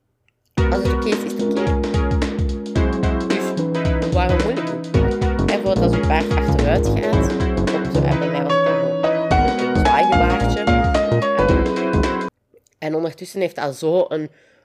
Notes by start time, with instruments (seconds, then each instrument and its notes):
0.57 tine electric piano G#3 B3 F#4 A#4, analog polysynth B3 F#4 A#4, kick, closed hi-hat
0.75 closed hi-hat
0.85 analog polysynth B3 F#4 A#4, kick, closed hi-hat
1.02 closed hi-hat
1.12 snare, clap, closed hi-hat
1.30 closed hi-hat
1.39 tine electric piano G#3 C4 F4 A#4, closed hi-hat
1.46 tine electric piano C#4
1.57 analog polysynth C#4 G#4 A#4, closed hi-hat
1.67 kick, closed hi-hat
1.83 snare, closed hi-hat
1.94 analog polysynth C#4 G#4 A#4, kick, closed hi-hat
2.11 kick, closed hi-hat
2.22 snare, clap, closed hi-hat
2.39 kick, closed hi-hat
2.49 closed hi-hat
2.66 closed hi-hat
2.75 tine electric piano F#3 C4 E4 G#4, analog polysynth G#3 E4 F#4 C5, kick, closed hi-hat
2.93 closed hi-hat
3.03 analog polysynth G#3 E4 F#4 C5, kick, closed hi-hat
3.21 closed hi-hat
3.30 analog polysynth G#3 E4 F#4 C5, snare, clap, closed hi-hat
3.48 closed hi-hat
3.57 tine electric piano E3 C#4 D#4 B4, closed hi-hat
3.74 analog polysynth D#4 E4 B4, closed hi-hat
3.85 analog polysynth D#4 E4 B4, kick, closed hi-hat
4.02 snare, closed hi-hat
4.12 kick, closed hi-hat
4.29 analog polysynth D#4 E4 B4, kick, closed hi-hat
4.40 snare, clap, closed hi-hat
4.57 analog polysynth D#4 E4 B4, closed hi-hat
4.67 closed hi-hat
4.84 closed hi-hat
4.94 analog synth bass G#1, tine electric piano G#3 B3 F#4 A#4, analog polysynth B3 F#4 A#4, kick, closed hi-hat
5.11 closed hi-hat
5.21 analog polysynth B3 F#4 A#4, kick, closed hi-hat
5.39 analog synth bass F#1, closed hi-hat
5.49 snare, clap, closed hi-hat
5.66 analog synth bass A#1, closed hi-hat
5.75 analog synth bass A#1, tine electric piano G#3 C4 F4 A#4, closed hi-hat
5.82 tine electric piano C#4
5.93 analog polysynth C#4 G#4 A#4, closed hi-hat
6.04 kick, closed hi-hat
6.21 snare, closed hi-hat
6.30 analog synth bass C#2, analog polysynth C#4 G#4 A#4, kick, closed hi-hat
6.48 analog synth bass C#2, kick, closed hi-hat
6.58 analog synth bass A#1, tine electric piano D#4 G#4, snare, clap, closed hi-hat
6.76 tine electric piano F4 A#4, kick, closed hi-hat
6.85 analog synth bass G#1, closed hi-hat
7.03 tine electric piano G#4 C#5, closed hi-hat
7.12 analog synth bass G#1, tine electric piano F#3 C4 E4 G#4, analog polysynth E4 F#4 C5, kick, closed hi-hat
7.30 snare, closed hi-hat
7.40 analog polysynth E4 F#4 C5, kick, closed hi-hat
7.57 analog synth bass F#1, closed hi-hat
7.67 analog polysynth E4 F#4 C5, snare, clap, closed hi-hat
7.84 analog synth bass C#2, closed hi-hat
7.93 analog synth bass C#2, tine electric piano D#3 C#4 D#4 B4, closed hi-hat
7.99 tine electric piano E3
8.11 analog polysynth D#4 E4 B4, closed hi-hat
8.21 analog polysynth D#4 E4 B4
8.50 grand piano C#5
8.66 analog polysynth D#4 E4 B4
9.03 analog polysynth D#4 E4 B4, grand piano D#5
9.30 analog synth bass G#1, tine electric piano G#3 A#3 F#4 A#4, analog polysynth B3 F#4 A#4, grand piano F#5, kick, closed hi-hat
9.37 tine electric piano B3
9.48 snare, closed hi-hat
9.58 analog polysynth B3 F#4 A#4, closed hi-hat
9.75 analog synth bass G#1, kick, closed hi-hat
9.85 grand piano G#5, snare, clap, closed hi-hat
10.03 closed hi-hat
10.12 analog synth bass A#1, tine electric piano G#3 C#4 F4 A#4, grand piano F5, kick, closed hi-hat
10.30 analog polysynth C#4 G#4 A#4, closed hi-hat
10.40 analog synth bass A#1, closed hi-hat
10.57 closed hi-hat
10.67 analog synth bass A#2, analog polysynth C#4 G#4 A#4, grand piano F5, kick, closed hi-hat
10.84 kick, closed hi-hat
10.95 grand piano D#5, snare, clap, closed hi-hat
11.11 analog synth bass A#2, closed hi-hat
11.22 grand piano C#5, closed hi-hat
11.38 analog synth bass G1, grand piano B4, closed hi-hat
11.48 analog synth bass G#1, tine electric piano F#3 C4 E4 G#4, analog polysynth E4 F#4 C5, kick, closed hi-hat
11.66 snare, closed hi-hat
11.76 analog polysynth E4 F#4 C5, closed hi-hat
11.93 analog synth bass G#1, kick, closed hi-hat
12.03 analog polysynth E4 F#4 C5, snare, clap, closed hi-hat
12.21 closed hi-hat